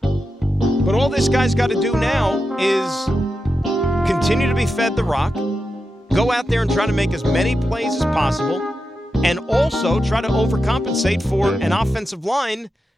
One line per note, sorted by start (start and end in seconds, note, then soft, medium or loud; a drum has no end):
0.03 0.16 G1 loud
0.03 0.14 A#3 medium
0.03 0.14 C#4 medium
0.03 0.14 F4 medium
0.03 0.15 G4 medium
0.42 0.66 G1 medium
0.61 1.13 A#3 medium
0.61 1.13 C#4 medium
0.61 1.13 F4 medium
0.61 1.13 G4 loud
0.80 1.04 G1 medium
1.17 1.63 G1 medium
1.17 1.70 A#3 loud
1.17 1.70 C#4 medium
1.17 1.71 F4 medium
1.17 1.71 G4 loud
1.74 1.85 A#3 medium
1.74 1.85 C#4 medium
1.74 1.85 F4 medium
1.74 1.85 G4 medium
1.93 2.06 C2 loud
1.93 2.39 D#4 medium
2.13 2.24 G1 medium
2.31 2.48 A#3 medium
2.31 2.49 C#4 medium
2.31 2.49 F4 medium
2.31 2.49 G4 medium
2.51 3.15 C4 medium
3.07 3.20 F1 loud
3.07 3.18 G#3 medium
3.07 3.18 C4 medium
3.07 3.18 D#4 medium
3.07 3.19 G4 medium
3.45 3.64 F1 medium
3.64 4.17 G#3 medium
3.64 4.17 C4 medium
3.64 4.17 D#4 medium
3.64 4.71 F4 loud
3.64 4.17 G4 loud
3.64 muted fingered electric bass stroke soft
3.83 4.07 F1 medium
4.21 4.67 F1 medium
4.21 4.74 G#3 medium
4.21 4.74 C4 medium
4.21 4.74 D#4 medium
4.21 4.75 G4 loud
4.78 4.89 G#3 medium
4.78 4.89 C4 medium
4.78 4.89 D#4 medium
4.78 4.89 G4 medium
4.97 5.09 A#1 loud
5.17 5.28 F1 medium
5.34 5.52 G#3 medium
5.34 5.52 C4 medium
5.34 5.53 D#4 medium
5.34 5.53 G4 medium
6.10 6.23 A#1 loud
6.10 6.22 C4 medium
6.10 6.22 C#4 medium
6.10 6.22 D#4 medium
6.10 6.22 G#4 medium
6.49 6.73 A#1 medium
6.68 7.20 C4 medium
6.68 7.21 C#4 medium
6.68 7.21 D#4 medium
6.68 7.21 G#4 loud
6.87 7.11 A#1 medium
7.24 7.70 A#1 medium
7.24 7.78 C4 medium
7.24 7.78 C#4 medium
7.24 7.78 D#4 medium
7.24 7.78 G#4 loud
7.82 7.92 C4 medium
7.82 7.93 C#4 medium
7.82 7.93 D#4 medium
7.82 7.93 G#4 medium
8.01 8.13 D#2 loud
8.01 8.38 D#4 loud
8.20 8.32 A#1 medium
8.38 8.56 C4 medium
8.38 8.56 C#4 medium
8.38 8.56 D#4 medium
8.38 8.51 G#4 medium
8.38 8.57 G#4 medium
8.59 8.70 G#4 medium
9.14 9.27 C2 loud
9.14 9.25 A#3 medium
9.14 9.26 C4 medium
9.14 9.26 D#4 medium
9.14 9.26 G4 medium
9.52 9.71 C2 medium
9.52 9.65 A#4 medium
9.72 10.24 A#3 medium
9.72 10.24 C4 medium
9.72 10.25 D#4 medium
9.72 10.25 G4 loud
9.72 9.84 A#4 medium
9.72 muted fingered electric bass stroke soft
9.90 10.15 C2 medium
10.28 10.74 C2 medium
10.28 10.81 A#3 medium
10.28 10.82 C4 medium
10.28 10.82 D#4 medium
10.28 10.82 G4 loud
10.86 10.96 A#3 medium
10.86 10.96 C4 medium
10.86 10.97 D#4 medium
10.86 10.97 G4 medium
11.05 11.17 F2 loud
11.24 11.44 C2 medium
11.42 11.55 G2 loud
11.42 11.60 A#3 medium
11.42 11.60 C4 medium
11.42 11.60 D#4 medium
11.42 11.61 G4 medium
11.62 11.74 G2 medium
11.80 11.93 C2 medium